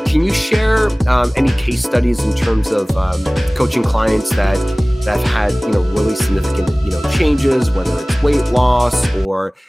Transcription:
Already playing: upright piano C#4 E4 A4 B4
0.05 kick, closed hi-hat, tambourine, cabasa
0.19 snare
0.29 fm bass A1, upright piano C#4 E4 A4 B4, open hi-hat, tambourine, cabasa
0.42 closed hi-hat, cabasa
0.53 kick, snare, clap, closed hi-hat, tambourine, cabasa
0.66 fm bass A1, snare
0.77 upright piano C#4 E4 A4 B4, open hi-hat, tambourine, cabasa
0.83 closed hi-hat
0.90 closed hi-hat, cabasa
1.00 fm bass B1, kick, closed hi-hat, tambourine, cabasa
1.24 open hi-hat, tambourine, cabasa
1.37 fm bass B1, upright piano D4 F#4 A4 B4, closed hi-hat, cabasa
1.47 kick, snare, clap, closed hi-hat, tambourine, cabasa
1.61 snare
1.71 fm bass B1, open hi-hat, tambourine, cabasa
1.84 upright piano C#4 E4 A4 B4, closed hi-hat, cabasa
1.95 kick, closed hi-hat, tambourine, cabasa
2.18 fm bass C#2, upright piano C#4 E4 A4 B4, open hi-hat, tambourine, cabasa
2.31 closed hi-hat, cabasa
2.41 kick, snare, clap, closed hi-hat, tambourine, cabasa
2.55 fm bass A1
2.66 upright piano C#4 E4 A4 B4, open hi-hat, tambourine, cabasa
2.72 closed hi-hat
2.78 closed hi-hat, cabasa
2.89 fm bass D2, kalimba C#5, violin section E5 E6, kick, closed hi-hat, ride, tambourine, cabasa
3.12 open hi-hat, tambourine, cabasa
3.26 fm bass D2, upright piano D4 F#4 A4 C#5, kalimba B4, clap, closed hi-hat, cabasa
3.36 kick, snare, clap, closed hi-hat, ride, tambourine, cabasa
3.50 closed hi-hat
3.60 fm bass D2, open hi-hat, tambourine, cabasa
3.73 upright piano C#4 E4 A4 B4, snare, closed hi-hat, cabasa
3.84 kick, closed hi-hat, ride, tambourine, cabasa
3.96 snare
4.07 fm bass A1, upright piano C#4 E4 A4 B4, kalimba F#4, open hi-hat, tambourine, cabasa
4.20 closed hi-hat, cabasa
4.31 kick, snare, clap, closed hi-hat, ride, tambourine, cabasa
4.43 fm bass A1, kalimba F#4, snare
4.55 upright piano C#4 E4 A4 B4, kalimba F#4, open hi-hat, tambourine, cabasa
4.61 closed hi-hat
4.68 closed hi-hat, cabasa
4.78 fm bass B1, kick, closed hi-hat, ride, tambourine, cabasa
5.01 open hi-hat, tambourine, cabasa
5.15 fm bass B1, upright piano D4 F#4 A4 B4, closed hi-hat, cabasa
5.26 kick, snare, clap, closed hi-hat, ride, tambourine, cabasa
5.37 snare
5.49 fm bass B1, kalimba A4, open hi-hat, tambourine, cabasa
5.62 upright piano C#4 E4 A4 B4, closed hi-hat, cabasa
5.72 kick, closed hi-hat, ride, tambourine, cabasa
5.96 fm bass C#2, upright piano C#4 E4 A4 B4, kalimba F#4, open hi-hat, tambourine, cabasa
6.09 closed hi-hat, cabasa
6.20 kick, snare, clap, closed hi-hat, ride, tambourine, cabasa
6.33 fm bass C#2
6.44 upright piano C#4 E4 A4 B4, open hi-hat, tambourine, cabasa
6.50 closed hi-hat
6.57 closed hi-hat, cabasa
6.67 fm bass D2, kick, closed hi-hat, ride, tambourine, cabasa
6.91 open hi-hat, tambourine, cabasa
7.04 fm bass D2, upright piano D4 F#4 A4 C#5, clap, closed hi-hat, cabasa
7.14 kick, snare, clap, closed hi-hat, ride, tambourine, cabasa
7.27 closed hi-hat
7.38 fm bass D2, open hi-hat, tambourine, cabasa
7.51 upright piano C#4 E4 A4 B4, snare, closed hi-hat, cabasa
7.62 kick, closed hi-hat, ride, tambourine, cabasa
7.74 snare
7.86 fm bass A1, upright piano C#4 E4 A4 B4, open hi-hat, tambourine, cabasa
7.98 closed hi-hat, cabasa
8.09 kick, snare, clap, closed hi-hat, ride, tambourine, cabasa
8.22 fm bass A1, snare
8.33 upright piano C#4 E4 A4 B4, open hi-hat, tambourine, cabasa
8.39 closed hi-hat
8.46 closed hi-hat, cabasa
8.56 fm bass B1, kick, closed hi-hat, ride, tambourine, cabasa
8.80 open hi-hat, tambourine, cabasa
8.93 fm bass B1, upright piano D4 F#4 A4 B4, closed hi-hat, cabasa
9.03 kick, snare, clap, closed hi-hat, ride, tambourine, cabasa
9.17 snare

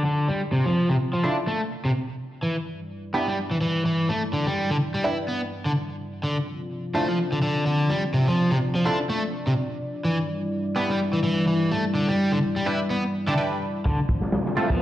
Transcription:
Already playing: analog synth pad C4 F4 D5
0.05 overdriven electric guitar D3
0.28 overdriven electric guitar G3
0.52 overdriven electric guitar C3
0.66 overdriven electric guitar F3
0.90 overdriven electric guitar C3
1.13 overdriven electric guitar F3
1.23 synth stab D3 E4 F4 A4 C5, overdriven electric guitar D4
1.47 overdriven electric guitar A3
1.85 overdriven electric guitar C3
2.42 overdriven electric guitar E3, analog synth pad G3 E4 D5
3.14 overdriven electric guitar B3, synth stab D4 E4 G4 B4
3.28 overdriven electric guitar G3
3.51 overdriven electric guitar E3
3.61 overdriven electric guitar E3
3.85 overdriven electric guitar E3
4.09 overdriven electric guitar A3
4.33 overdriven electric guitar D3
4.47 overdriven electric guitar G3
4.71 overdriven electric guitar D3
4.94 overdriven electric guitar G3
5.04 synth stab D4 E4 G4 B4, overdriven electric guitar E4
5.28 overdriven electric guitar B3
5.66 overdriven electric guitar D3
6.23 overdriven electric guitar D3, analog synth pad C4 F4
6.94 synth stab D3 E4 F4 A4 C5, overdriven electric guitar A3
7.08 overdriven electric guitar F3
7.32 overdriven electric guitar D3
7.42 overdriven electric guitar D3
7.66 overdriven electric guitar D3
7.90 overdriven electric guitar G3
8.14 overdriven electric guitar C3
8.28 overdriven electric guitar F3
8.51 overdriven electric guitar C3
8.75 overdriven electric guitar F3
8.85 synth stab D3 E4 F4 A4 C5, overdriven electric guitar D4
9.09 overdriven electric guitar A3
9.47 overdriven electric guitar C3
10.04 overdriven electric guitar E3, analog synth pad G3 E4
10.76 overdriven electric guitar B3, synth stab D4 E4 G4 B4
10.90 overdriven electric guitar G3
11.13 overdriven electric guitar E3
11.23 overdriven electric guitar E3
11.47 overdriven electric guitar E3
11.71 overdriven electric guitar A3
11.95 overdriven electric guitar D3
12.08 overdriven electric guitar G3
12.32 overdriven electric guitar D3
12.56 overdriven electric guitar G3
12.66 synth stab D4 E4 G4 B4, overdriven electric guitar E4
12.90 overdriven electric guitar B3
13.27 overdriven electric guitar D3, synth stab D4 E4 G4 A4
13.37 synth stab D4 E4 G4 B4
13.85 picked electric bass D2, overdriven electric guitar D3, analog synth pad C4 F4 D5, kick, closed hi-hat, riser
14.09 kick, closed hi-hat
14.22 picked electric bass A1, snare
14.32 snare, closed hi-hat
14.46 picked electric bass D2, snare
14.56 overdriven electric guitar A3, synth stab C4 E4 F4 A4, closed hi-hat
14.70 overdriven electric guitar F3, kick

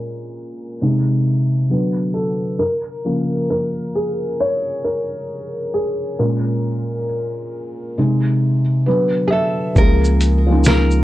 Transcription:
Already playing: felt piano A#2 G#3 C#4 A#4
0.81 felt piano C3 G#3 D#4
1.70 felt piano D3 F#3 B3
2.14 felt piano A4
2.59 felt piano A#4
3.04 felt piano C#3 F3 A#3
3.50 felt piano A#4
3.95 felt piano G#4
4.40 felt piano C#5
4.84 felt piano A#4
5.74 felt piano G#4
6.19 felt piano A#2 G#3 C#4 A#4
7.98 felt piano C3 G#3 D#4
8.86 felt piano D3 F#3 B3 B4
9.28 nylon-string guitar G#4, felt piano E5
9.32 nylon-string guitar A4
9.75 sub bass C#2, felt piano F3 G#3 A#3 C#4, nylon-string guitar A#4, kick, shaker
9.80 felt piano G#4
10.04 shaker
10.21 closed hi-hat, shaker
10.46 felt piano F3 G#3 A#3
10.51 felt piano C#4 D#4
10.64 nylon-string guitar A#4, snare, tambourine, shaker
10.91 shaker

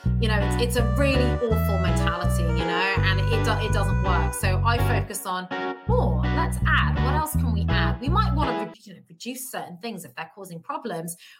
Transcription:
0.06 fingered electric bass B1
0.40 clean electric guitar D4 F#4 B4
0.78 fingered electric bass B1, melodica D5
1.00 fingered electric bass D2
1.13 fingered electric bass D2, clean electric guitar D4 F#4 B4
1.35 muted clean electric guitar stroke
1.51 fingered electric bass E2, melodica E5
1.86 fingered electric bass B1, clean electric guitar E4 G#4 B4
2.00 melodica D5
2.24 fingered electric bass B1
2.48 melodica A#4
2.59 clean electric guitar E4 G#4 B4
2.97 fingered electric bass G1, melodica B4
3.32 clean electric guitar D4 G4 B4
3.70 fingered electric bass G1
3.91 fingered electric bass B1
4.05 fingered electric bass B1, clean electric guitar D4 G4 B4
4.26 muted clean electric guitar stroke
4.43 fingered electric bass F#1
4.78 fingered electric bass G1, clean electric guitar C#4 F#4 A#4
4.99 muted clean electric guitar stroke
5.51 clean electric guitar C#4 F#4 A#4
5.89 fingered electric bass B1
6.23 clean electric guitar D4 F#4 B4
6.62 fingered electric bass B1
6.83 fingered electric bass D2
6.96 fingered electric bass D2, clean electric guitar D4 F#4 B4
7.17 muted clean electric guitar stroke
7.35 fingered electric bass E2
7.69 fingered electric bass B1, clean electric guitar E4 G#4 B4
8.07 fingered electric bass B1
8.42 clean electric guitar E4 G#4 B4

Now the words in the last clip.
You know, it's it's a really awful mentality, you know, and it it doesn't work. So I focus on more. Let's add. What else can we add? We might want to re- you know, reduce certain things if they're causing problems.